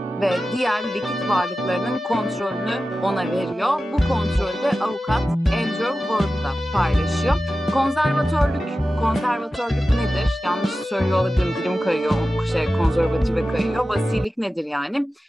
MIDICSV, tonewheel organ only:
0, 0, Header, 1, 2, 480
1, 0, Start_track
1, 0, Key_signature, 2, "minor"
1, 0, Tempo, 738916
1, 667, Time_signature, 4, 2, 24, 8
1, 9254, End_track
2, 0, Start_track
2, 0, Title_t, "Tonewheel organ"
2, 0, Program_c, 0, 16
2, 0, Note_on_c, 0, 47, 64
2, 0, Note_on_c, 0, 57, 58
2, 0, Note_on_c, 0, 61, 60
2, 0, Note_on_c, 0, 62, 61
2, 0, Note_on_c, 0, 66, 73
2, 362, Note_off_c, 0, 47, 0
2, 362, Note_off_c, 0, 57, 0
2, 363, Note_off_c, 0, 61, 0
2, 364, Note_off_c, 0, 62, 0
2, 364, Note_off_c, 0, 66, 0
2, 662, Note_on_c, 0, 47, 69
2, 663, Note_on_c, 0, 57, 64
2, 663, Note_on_c, 0, 59, 67
2, 664, Note_on_c, 0, 62, 67
2, 668, Note_on_c, 0, 66, 78
2, 911, Note_off_c, 0, 47, 0
2, 911, Note_off_c, 0, 57, 0
2, 911, Note_off_c, 0, 59, 0
2, 912, Note_off_c, 0, 62, 0
2, 914, Note_off_c, 0, 66, 0
2, 1023, Note_on_c, 0, 57, 63
2, 1024, Note_on_c, 0, 47, 79
2, 1025, Note_on_c, 0, 62, 73
2, 1026, Note_on_c, 0, 59, 66
2, 1027, Note_on_c, 0, 66, 83
2, 1272, Note_off_c, 0, 57, 0
2, 1273, Note_off_c, 0, 47, 0
2, 1273, Note_off_c, 0, 62, 0
2, 1274, Note_off_c, 0, 59, 0
2, 1274, Note_off_c, 0, 66, 0
2, 1387, Note_on_c, 0, 47, 82
2, 1388, Note_on_c, 0, 57, 75
2, 1389, Note_on_c, 0, 62, 78
2, 1390, Note_on_c, 0, 61, 77
2, 1392, Note_on_c, 0, 64, 92
2, 1552, Note_off_c, 0, 47, 0
2, 1553, Note_off_c, 0, 57, 0
2, 1554, Note_off_c, 0, 61, 0
2, 1554, Note_off_c, 0, 62, 0
2, 1555, Note_off_c, 0, 64, 0
2, 1628, Note_on_c, 0, 47, 76
2, 1629, Note_on_c, 0, 57, 68
2, 1629, Note_on_c, 0, 59, 72
2, 1630, Note_on_c, 0, 62, 66
2, 1633, Note_on_c, 0, 66, 84
2, 2286, Note_off_c, 0, 47, 0
2, 2286, Note_off_c, 0, 57, 0
2, 2286, Note_off_c, 0, 59, 0
2, 2287, Note_off_c, 0, 62, 0
2, 2288, Note_off_c, 0, 66, 0
2, 2583, Note_on_c, 0, 59, 62
2, 2584, Note_on_c, 0, 55, 71
2, 2585, Note_on_c, 0, 62, 62
2, 2586, Note_on_c, 0, 66, 79
2, 2832, Note_off_c, 0, 59, 0
2, 2833, Note_off_c, 0, 55, 0
2, 2833, Note_off_c, 0, 62, 0
2, 2834, Note_off_c, 0, 66, 0
2, 2943, Note_on_c, 0, 55, 70
2, 2945, Note_on_c, 0, 59, 68
2, 2948, Note_on_c, 0, 62, 67
2, 2949, Note_on_c, 0, 66, 80
2, 3193, Note_off_c, 0, 55, 0
2, 3194, Note_off_c, 0, 59, 0
2, 3195, Note_off_c, 0, 62, 0
2, 3196, Note_off_c, 0, 66, 0
2, 3298, Note_on_c, 0, 59, 68
2, 3299, Note_on_c, 0, 55, 71
2, 3300, Note_on_c, 0, 62, 63
2, 3303, Note_on_c, 0, 64, 80
2, 3469, Note_off_c, 0, 55, 0
2, 3469, Note_off_c, 0, 59, 0
2, 3469, Note_off_c, 0, 62, 0
2, 3471, Note_off_c, 0, 64, 0
2, 3543, Note_on_c, 0, 55, 66
2, 3547, Note_on_c, 0, 59, 61
2, 3548, Note_on_c, 0, 62, 57
2, 3549, Note_on_c, 0, 66, 69
2, 4203, Note_off_c, 0, 55, 0
2, 4206, Note_off_c, 0, 59, 0
2, 4206, Note_off_c, 0, 62, 0
2, 4206, Note_off_c, 0, 66, 0
2, 4507, Note_on_c, 0, 55, 67
2, 4507, Note_on_c, 0, 59, 71
2, 4509, Note_on_c, 0, 62, 67
2, 4511, Note_on_c, 0, 66, 82
2, 4754, Note_off_c, 0, 55, 0
2, 4754, Note_off_c, 0, 59, 0
2, 4756, Note_off_c, 0, 62, 0
2, 4756, Note_off_c, 0, 66, 0
2, 4860, Note_on_c, 0, 55, 75
2, 4863, Note_on_c, 0, 59, 67
2, 4864, Note_on_c, 0, 62, 70
2, 4865, Note_on_c, 0, 66, 86
2, 5111, Note_off_c, 0, 55, 0
2, 5113, Note_off_c, 0, 59, 0
2, 5113, Note_off_c, 0, 62, 0
2, 5114, Note_off_c, 0, 66, 0
2, 5222, Note_on_c, 0, 55, 84
2, 5222, Note_on_c, 0, 59, 82
2, 5225, Note_on_c, 0, 62, 79
2, 5227, Note_on_c, 0, 69, 99
2, 5390, Note_off_c, 0, 55, 0
2, 5390, Note_off_c, 0, 59, 0
2, 5392, Note_off_c, 0, 62, 0
2, 5393, Note_off_c, 0, 69, 0
2, 5465, Note_on_c, 0, 55, 80
2, 5465, Note_on_c, 0, 59, 68
2, 5468, Note_on_c, 0, 62, 72
2, 5470, Note_on_c, 0, 66, 85
2, 6124, Note_off_c, 0, 55, 0
2, 6124, Note_off_c, 0, 59, 0
2, 6125, Note_off_c, 0, 62, 0
2, 6127, Note_off_c, 0, 66, 0
2, 6423, Note_on_c, 0, 57, 70
2, 6426, Note_on_c, 0, 59, 66
2, 6427, Note_on_c, 0, 62, 63
2, 6429, Note_on_c, 0, 66, 85
2, 6672, Note_off_c, 0, 57, 0
2, 6673, Note_off_c, 0, 59, 0
2, 6674, Note_off_c, 0, 62, 0
2, 6675, Note_off_c, 0, 66, 0
2, 6786, Note_on_c, 0, 57, 76
2, 6790, Note_on_c, 0, 61, 72
2, 6790, Note_on_c, 0, 62, 67
2, 6792, Note_on_c, 0, 66, 86
2, 7034, Note_off_c, 0, 57, 0
2, 7036, Note_off_c, 0, 61, 0
2, 7036, Note_off_c, 0, 62, 0
2, 7037, Note_off_c, 0, 66, 0
2, 7143, Note_on_c, 0, 57, 77
2, 7145, Note_on_c, 0, 62, 67
2, 7147, Note_on_c, 0, 61, 66
2, 7150, Note_on_c, 0, 66, 79
2, 7310, Note_off_c, 0, 57, 0
2, 7311, Note_off_c, 0, 62, 0
2, 7312, Note_off_c, 0, 61, 0
2, 7314, Note_off_c, 0, 66, 0
2, 7387, Note_on_c, 0, 57, 63
2, 7390, Note_on_c, 0, 61, 61
2, 7390, Note_on_c, 0, 62, 58
2, 7394, Note_on_c, 0, 69, 76
2, 8044, Note_off_c, 0, 57, 0
2, 8046, Note_off_c, 0, 61, 0
2, 8046, Note_off_c, 0, 62, 0
2, 8048, Note_off_c, 0, 69, 0
2, 8341, Note_on_c, 0, 57, 85
2, 8343, Note_on_c, 0, 62, 74
2, 8344, Note_on_c, 0, 61, 75
2, 8347, Note_on_c, 0, 66, 94
2, 8590, Note_off_c, 0, 57, 0
2, 8591, Note_off_c, 0, 62, 0
2, 8592, Note_off_c, 0, 61, 0
2, 8593, Note_off_c, 0, 66, 0
2, 8703, Note_on_c, 0, 57, 86
2, 8707, Note_on_c, 0, 61, 77
2, 8709, Note_on_c, 0, 62, 88
2, 8710, Note_on_c, 0, 66, 100
2, 8952, Note_off_c, 0, 57, 0
2, 8954, Note_off_c, 0, 61, 0
2, 8955, Note_off_c, 0, 62, 0
2, 8955, Note_off_c, 0, 66, 0
2, 9061, Note_on_c, 0, 61, 77
2, 9063, Note_on_c, 0, 57, 82
2, 9063, Note_on_c, 0, 62, 76
2, 9065, Note_on_c, 0, 66, 95
2, 9229, Note_off_c, 0, 61, 0
2, 9230, Note_off_c, 0, 57, 0
2, 9230, Note_off_c, 0, 62, 0
2, 9231, Note_off_c, 0, 66, 0
2, 9254, End_track
0, 0, End_of_file